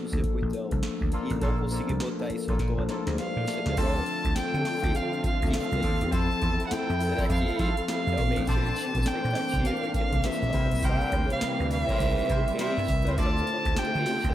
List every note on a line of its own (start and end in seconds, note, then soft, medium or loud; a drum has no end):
0.00 0.12 F3 medium
0.00 0.12 A#3 medium
0.00 0.13 D4 medium
0.00 0.13 A4 medium
0.12 0.21 D2 medium
0.12 0.51 F3 medium
0.12 0.51 A#3 medium
0.12 0.51 D4 medium
0.12 0.51 A4 medium
0.12 kick medium
0.12 closed hi-hat soft
0.24 kick loud
0.24 closed hi-hat medium
0.42 0.51 A#1 loud
0.53 closed hi-hat medium
0.71 0.80 C2 medium
0.71 1.02 F3 medium
0.71 1.02 A#3 medium
0.71 1.02 D4 medium
0.71 1.02 A4 loud
0.71 kick medium
0.71 closed hi-hat medium
0.83 muted slap bass stroke soft
0.83 snare loud
0.83 closed hi-hat medium
1.01 1.10 D2 medium
1.01 kick loud
1.12 1.56 F3 medium
1.12 1.27 A#3 medium
1.12 1.56 A#3 medium
1.12 1.27 D4 medium
1.12 1.56 D4 medium
1.12 1.27 F4 medium
1.12 1.28 A4 medium
1.12 1.57 A#4 medium
1.12 closed hi-hat medium
1.30 1.39 A1 medium
1.30 closed hi-hat medium
1.41 1.79 A#1 loud
1.41 1.57 A#3 medium
1.41 1.57 D4 medium
1.41 1.57 F4 medium
1.41 1.57 A4 loud
1.41 kick loud
1.41 closed hi-hat medium
1.71 2.02 F3 medium
1.71 1.86 A#3 medium
1.71 2.02 A#3 medium
1.71 1.86 D4 medium
1.71 2.02 D4 medium
1.71 1.86 F4 medium
1.71 1.86 A4 medium
1.71 2.03 A#4 loud
1.71 closed hi-hat medium
1.89 1.98 C2 medium
1.89 closed hi-hat medium
2.00 snare loud
2.00 closed hi-hat medium
2.19 2.57 F3 medium
2.19 2.57 A#3 medium
2.19 2.57 D4 medium
2.19 2.58 A4 medium
2.30 muted slap bass stroke soft
2.30 closed hi-hat medium
2.47 2.57 A#1 medium
2.47 2.57 A#3 medium
2.47 2.57 D4 medium
2.47 2.57 F4 medium
2.47 2.57 A4 medium
2.47 kick medium
2.47 closed hi-hat soft
2.59 2.73 A#2 loud
2.59 kick loud
2.59 snare medium
2.59 closed hi-hat medium
2.77 2.86 A#1 medium
2.77 3.08 F3 loud
2.77 3.08 A#3 medium
2.77 2.89 D4 medium
2.77 2.89 A4 loud
2.88 3.04 A#3 medium
2.88 3.04 D4 medium
2.88 3.06 D4 medium
2.88 3.04 F4 medium
2.88 3.04 A4 medium
2.88 3.06 A#4 medium
2.88 3.16 D5 medium
2.88 snare medium
2.88 closed hi-hat medium
3.07 3.16 D2 medium
3.07 3.35 E4 medium
3.07 3.35 C5 medium
3.07 snare medium
3.07 closed hi-hat medium
3.18 3.46 F5 medium
3.18 3.80 F5 medium
3.18 snare medium
3.18 closed hi-hat medium
3.36 3.45 A#2 medium
3.36 3.48 F4 medium
3.36 3.47 D5 medium
3.47 3.65 G4 medium
3.47 3.65 E5 medium
3.47 3.75 A5 medium
3.47 snare medium
3.47 closed hi-hat medium
3.66 3.75 C#2 medium
3.66 3.77 A4 soft
3.66 3.94 F5 medium
3.66 snare medium
3.66 closed hi-hat medium
3.77 4.00 D2 loud
3.77 6.10 D3 medium
3.77 4.21 F3 medium
3.77 6.10 A3 medium
3.77 4.04 C4 medium
3.77 4.21 C4 medium
3.77 8.14 C4 medium
3.77 4.05 D4 medium
3.77 4.21 D4 medium
3.77 4.05 F4 medium
3.77 6.10 F4 medium
3.77 4.05 A4 loud
3.77 4.21 A4 medium
3.77 4.36 A5 loud
3.77 kick loud
3.77 closed hi-hat medium
3.77 crash loud
3.77 tambourine medium
3.77 shaker medium
3.95 shaker soft
4.06 closed hi-hat medium
4.06 shaker soft
4.25 4.33 D2 medium
4.25 kick loud
4.25 closed hi-hat medium
4.25 shaker soft
4.36 4.80 F3 medium
4.36 4.80 C4 medium
4.36 4.80 D4 medium
4.36 4.80 A4 loud
4.36 4.97 G5 loud
4.36 muted slap bass stroke soft
4.36 snare loud
4.36 closed hi-hat medium
4.36 tambourine loud
4.36 shaker medium
4.54 4.63 D3 medium
4.54 shaker medium
4.65 snare medium
4.65 open hi-hat medium
4.65 tambourine medium
4.65 shaker medium
4.83 4.92 D2 medium
4.83 kick loud
4.83 closed hi-hat soft
4.83 shaker soft
4.94 5.38 F3 medium
4.94 5.39 C4 medium
4.94 5.39 D4 medium
4.94 5.39 A4 medium
4.94 5.25 F5 medium
4.94 closed hi-hat medium
4.94 tambourine medium
4.94 shaker medium
5.13 shaker soft
5.24 5.47 F5 medium
5.24 muted slap bass stroke soft
5.24 kick loud
5.24 closed hi-hat medium
5.24 tambourine medium
5.24 shaker medium
5.42 5.51 D2 loud
5.42 kick medium
5.42 closed hi-hat medium
5.42 shaker medium
5.49 5.56 E5 medium
5.53 5.97 F3 medium
5.53 5.97 C4 medium
5.53 5.98 D4 medium
5.53 5.98 A4 medium
5.53 6.13 F5 medium
5.53 snare loud
5.53 closed hi-hat medium
5.53 tambourine medium
5.53 shaker medium
5.72 5.80 C2 medium
5.72 shaker medium
5.82 5.97 D#2 medium
5.82 5.98 C4 medium
5.82 5.98 D4 medium
5.82 5.98 F4 medium
5.82 5.98 A4 medium
5.82 kick loud
5.82 open hi-hat medium
5.82 tambourine medium
5.82 shaker soft
6.01 6.10 E2 loud
6.01 closed hi-hat medium
6.01 shaker medium
6.12 6.26 F2 loud
6.12 6.56 F3 medium
6.12 8.16 F3 medium
6.12 6.27 C4 loud
6.12 6.56 C4 medium
6.12 6.27 E4 medium
6.12 8.16 E4 medium
6.12 6.56 E4 medium
6.12 6.27 F4 medium
6.12 8.16 A4 medium
6.12 6.28 A4 loud
6.12 6.57 A4 medium
6.12 6.63 A5 loud
6.12 kick loud
6.12 closed hi-hat medium
6.12 tambourine medium
6.12 shaker medium
6.31 shaker soft
6.41 6.56 E2 loud
6.41 6.57 C4 medium
6.41 6.57 E4 medium
6.41 6.57 F4 medium
6.41 6.57 A4 medium
6.41 kick medium
6.41 closed hi-hat medium
6.41 shaker soft
6.60 closed hi-hat medium
6.60 shaker soft
6.67 6.74 F#5 medium
6.71 7.15 F3 medium
6.71 7.15 C4 medium
6.71 7.15 E4 medium
6.71 7.15 A4 loud
6.71 7.30 G5 medium
6.71 muted slap bass stroke medium
6.71 snare loud
6.71 closed hi-hat medium
6.71 tambourine loud
6.71 shaker medium
6.89 7.12 F2 medium
6.89 shaker soft
7.00 open hi-hat medium
7.00 tambourine medium
7.00 shaker medium
7.18 7.28 C4 medium
7.18 7.28 E4 medium
7.18 7.28 F4 medium
7.18 7.28 A4 medium
7.18 kick loud
7.18 closed hi-hat soft
7.18 shaker medium
7.29 7.44 F2 medium
7.29 7.74 F3 medium
7.29 7.74 C4 medium
7.29 7.74 E4 medium
7.29 7.74 A4 medium
7.29 7.58 F5 medium
7.29 kick loud
7.29 closed hi-hat medium
7.29 tambourine medium
7.29 shaker medium
7.48 shaker soft
7.59 7.73 F3 loud
7.59 7.74 C4 medium
7.59 7.74 E4 medium
7.59 7.74 F4 medium
7.59 7.75 A4 medium
7.59 7.87 F5 medium
7.59 kick medium
7.59 closed hi-hat medium
7.59 tambourine medium
7.59 shaker soft
7.77 closed hi-hat medium
7.77 shaker medium
7.88 8.18 F3 medium
7.88 8.17 C4 medium
7.88 8.18 E4 medium
7.88 8.18 G4 medium
7.88 8.44 F5 medium
7.88 snare loud
7.88 closed hi-hat medium
7.88 tambourine medium
7.88 shaker medium
8.07 8.16 F2 medium
8.07 shaker medium
8.17 8.32 A#1 loud
8.17 8.91 E3 medium
8.17 13.14 A#3 medium
8.17 8.91 C4 medium
8.17 10.51 C4 medium
8.17 10.51 D4 medium
8.17 8.91 D4 medium
8.17 8.92 A4 medium
8.17 kick loud
8.17 open hi-hat medium
8.17 tambourine medium
8.17 shaker soft
8.36 8.45 A1 medium
8.36 closed hi-hat medium
8.36 shaker medium
8.47 8.70 A#1 loud
8.47 8.75 D4 loud
8.47 8.75 E4 medium
8.47 8.75 A4 medium
8.47 8.75 C5 loud
8.47 9.09 A5 loud
8.47 kick loud
8.47 closed hi-hat medium
8.47 tambourine medium
8.47 shaker medium
8.66 shaker soft
8.77 closed hi-hat medium
8.77 shaker medium
8.95 9.04 A#1 loud
8.95 kick loud
8.95 closed hi-hat medium
8.95 shaker soft
9.06 9.50 E3 medium
9.06 9.50 C4 medium
9.06 9.50 D4 medium
9.06 9.50 A4 medium
9.06 9.68 G5 loud
9.06 muted slap bass stroke soft
9.06 snare loud
9.06 closed hi-hat medium
9.06 tambourine loud
9.06 shaker medium
9.24 9.33 A#2 medium
9.24 shaker soft
9.35 snare medium
9.35 open hi-hat medium
9.35 tambourine medium
9.35 shaker medium
9.54 9.62 C2 medium
9.54 kick loud
9.54 closed hi-hat soft
9.54 shaker medium
9.64 10.09 E3 medium
9.64 10.09 C4 medium
9.64 10.09 D4 medium
9.64 10.09 A#4 medium
9.64 9.95 F5 medium
9.64 closed hi-hat medium
9.64 tambourine medium
9.64 shaker medium
9.83 shaker soft
9.94 10.27 F5 medium
9.94 muted slap bass stroke medium
9.94 kick medium
9.94 closed hi-hat medium
9.94 tambourine medium
9.94 shaker medium
10.12 10.21 C2 medium
10.12 kick loud
10.12 closed hi-hat medium
10.12 shaker medium
10.23 10.53 E3 medium
10.23 10.52 C4 medium
10.23 10.54 D4 medium
10.23 10.54 F4 medium
10.23 10.86 E5 loud
10.23 snare loud
10.23 closed hi-hat medium
10.23 tambourine medium
10.23 shaker medium
10.42 10.51 A#1 medium
10.42 shaker medium
10.53 10.67 C2 loud
10.53 13.15 C3 medium
10.53 13.16 E3 medium
10.53 11.26 G3 medium
10.53 13.15 G3 medium
10.53 11.27 C4 medium
10.53 10.68 E4 medium
10.53 11.27 E4 medium
10.53 10.68 G4 medium
10.53 10.62 A4 medium
10.53 10.69 A#4 medium
10.53 10.69 C5 medium
10.53 kick loud
10.53 open hi-hat medium
10.53 tambourine medium
10.53 shaker soft
10.60 11.30 A#4 medium
10.71 10.80 B1 medium
10.71 closed hi-hat medium
10.71 shaker soft
10.82 10.97 C2 loud
10.82 10.98 E4 loud
10.82 10.98 G4 medium
10.82 10.98 A#4 loud
10.82 10.98 C5 loud
10.82 11.31 G5 loud
10.82 kick loud
10.82 closed hi-hat medium
10.82 tambourine medium
10.82 shaker medium
11.01 shaker soft
11.12 11.26 D2 loud
11.12 11.27 E4 medium
11.12 11.27 G4 medium
11.12 11.27 A#4 medium
11.12 11.27 C5 medium
11.12 kick loud
11.12 closed hi-hat medium
11.12 shaker medium
11.30 11.69 F5 medium
11.30 closed hi-hat medium
11.30 shaker soft
11.41 11.85 G3 medium
11.41 11.85 C4 medium
11.41 11.86 E4 medium
11.41 11.86 A#4 loud
11.41 muted slap bass stroke soft
11.41 snare loud
11.41 closed hi-hat medium
11.41 tambourine loud
11.41 shaker medium
11.60 11.83 D2 medium
11.60 shaker soft
11.71 12.56 E5 loud
11.71 open hi-hat medium
11.71 tambourine medium
11.71 shaker medium
11.89 11.98 E4 medium
11.89 11.98 G4 medium
11.89 11.99 A#4 medium
11.89 11.99 C5 medium
11.89 kick loud
11.89 closed hi-hat soft
11.89 shaker medium
12.00 12.14 C2 medium
12.00 12.44 G3 medium
12.00 12.44 C4 medium
12.00 12.45 E4 medium
12.00 12.45 A#4 medium
12.00 kick loud
12.00 closed hi-hat medium
12.00 tambourine medium
12.00 shaker medium
12.18 shaker medium
12.29 12.44 C3 loud
12.29 12.45 E4 medium
12.29 12.45 G4 medium
12.29 12.45 A#4 medium
12.29 12.45 C5 medium
12.29 kick loud
12.29 closed hi-hat medium
12.29 tambourine medium
12.29 shaker soft
12.48 closed hi-hat medium
12.48 shaker medium
12.59 13.03 G3 medium
12.59 13.03 C4 medium
12.59 12.74 E4 medium
12.59 13.03 E4 medium
12.59 12.74 G4 medium
12.59 12.74 A#4 medium
12.59 13.04 A#4 medium
12.59 12.75 C5 medium
12.59 13.15 E5 medium
12.59 snare loud
12.59 closed hi-hat medium
12.59 tambourine medium
12.59 shaker medium
12.78 12.86 G2 medium
12.78 shaker medium
12.88 13.03 C2 loud
12.88 kick loud
12.88 open hi-hat medium
12.88 tambourine medium
12.88 shaker soft
13.06 13.15 C#2 medium
13.06 13.16 E4 medium
13.06 13.16 G4 medium
13.06 13.16 A#4 medium
13.06 13.16 C5 medium
13.06 closed hi-hat medium
13.06 shaker soft
13.18 13.41 D2 loud
13.18 14.33 D3 medium
13.18 13.62 A3 medium
13.18 14.33 A3 medium
13.18 14.33 C4 medium
13.18 13.62 D4 medium
13.18 13.45 F4 loud
13.18 14.33 F4 medium
13.18 13.62 F4 medium
13.18 13.46 A4 medium
13.18 13.46 C5 medium
13.18 13.62 C5 loud
13.18 13.46 D5 loud
13.18 13.80 A5 loud
13.18 kick loud
13.18 closed hi-hat medium
13.18 tambourine medium
13.18 shaker medium
13.36 shaker soft
13.47 closed hi-hat medium
13.47 shaker medium
13.65 13.74 D2 medium
13.65 kick loud
13.65 closed hi-hat medium
13.65 shaker soft
13.76 14.20 A3 medium
13.76 14.21 D4 medium
13.76 14.21 F4 medium
13.76 14.21 G4 medium
13.76 14.33 G5 loud
13.76 muted slap bass stroke soft
13.76 snare loud
13.76 closed hi-hat medium
13.76 tambourine loud
13.76 shaker medium
13.95 14.04 D3 medium
13.95 shaker soft
14.06 snare medium
14.06 open hi-hat medium
14.06 tambourine medium
14.06 shaker medium
14.24 14.33 D2 medium
14.24 kick medium
14.24 closed hi-hat soft
14.24 shaker medium